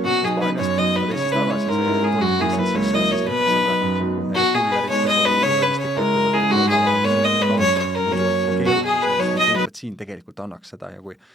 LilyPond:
<<
  \new Staff \with { instrumentName = "Accordion" } { \time 6/8 \key b \major \tempo 4. = 112 r2. | r2. | r2. | r2. |
r2. | r2. | r2. | r2. |
fis'8 gis'8 b'8 cis''8 dis''8 b'8 | }
  \new Staff \with { instrumentName = "Fiddle" } { \time 6/8 \key b \major fis'8 gis'8 b'8 cis''8 dis''8 b'8 | cis''8 b'8 cis''8 ais'4 gis'8 | fis'8 gis'16. cis''32 b'8 cis''8 dis''8 cis''8 | b'2 r4 |
fis'8 gis'8 b'8 cis''8 dis''8 b'8 | cis''8 b'8 cis''8 ais'4 gis'8 | fis'8 gis'8 b'8 cis''8 dis''8 b'8 | cis''8 cis''8 ais'8 cis''4~ cis''32 r16. |
fis'8 gis'8 b'8 cis''8 dis''8 b'16. r32 | }
  \new Staff \with { instrumentName = "Grand piano" } { \time 6/8 \key b \major b,8 <fis b dis'>8 <fis b dis'>8 fis,8 <fis b dis'>8 <fis b dis'>8 | cis8 <gis cis' e'>8 <gis cis' e'>8 gis,8 <gis cis' e'>8 <gis cis' e'>8 | fis,8 <fis ais e'>8 <fis ais e'>8 cis,8 <fis ais e'>8 <fis ais e'>8 | b,8 <fis b dis'>8 <fis b dis'>8 fis,8 <fis b dis'>8 <fis b dis'>8 |
b,4. <gis b dis'>4 <gis b dis'>8 | cis4. <gis cis' e'>4 <gis cis' e'>8 | gis,4. <gis ais b>4 <gis ais b>8 | fis,4. <fis ais cis'>4 <fis ais cis'>8 |
b,4. <fis b dis'>4 <fis b dis'>8 | }
>>